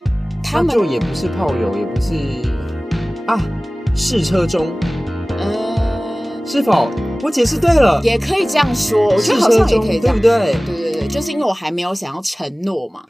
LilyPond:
<<
  \new Staff \with { instrumentName = "String machine" } { \time 4/4 \key aes \major \tempo 4 = 63 << { <aes' f''>1~ | <aes' f''>1 | <f' ees'' des'''>1 | } \\ { <bes'' c'''>1~ | <bes'' c'''>1~ | <bes'' c'''>1 | } >> }
  \new Staff \with { instrumentName = "Tine electric piano" } { \time 4/4 \key aes \major r8. <bes c' ees' f'>8. <bes c' ees' f'>2~ <bes c' ees' f'>8~ | <bes c' ees' f'>8. <bes c' ees' f'>8. <bes c' ees' f'>8 <bes c' ees' f'>4 <bes c' ees' f'>8 r8 | r8. <aes c' ees' f'>8. <aes c' ees' f'>2~ <aes c' ees' f'>8 | }
  \new Staff \with { instrumentName = "Slap bass" } { \clef bass \time 4/4 \key aes \major aes,,8. r16 f,,16 f,16 f,16 r16 aes,,16 r16 ees,16 r16 aes,,16 r16 aes,,16 r16 | aes,,8. r16 f,,16 f,16 f,16 r16 f,16 r4 c,16 r16 aes,,16 | des,8. r16 aes,,16 aes,16 bes,16 r16 des,16 r16 aes,16 r16 des,16 r16 des,16 r16 | }
  \new DrumStaff \with { instrumentName = "Drums" } \drummode { \time 4/4 <hh bd>16 hh16 hh16 hh16 <hh sn>16 hh16 hh16 hh16 <hh bd>8 <hh bd>16 hh16 <hh sn>16 hh16 hh16 hh16 | <hh bd>16 hh16 hh16 hh16 <hh sn>16 hh16 hh16 hh16 <hh bd>8 hh16 hh16 <hh sn>16 hh16 hh16 hh16 | <hh bd>16 hh16 hh16 hh16 <hh sn>16 hh16 hh16 hh16 <hh bd>8 <hh bd>16 hh16 <hh sn>16 hh16 hh16 hh16 | }
>>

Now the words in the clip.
他们就也不是炮友，也不是啊，试车中，嗯，是否？我解释对了，也可以这样说。我觉得好像也可以这样，对不对？对对对，就是因为我还没有想要承诺嘛。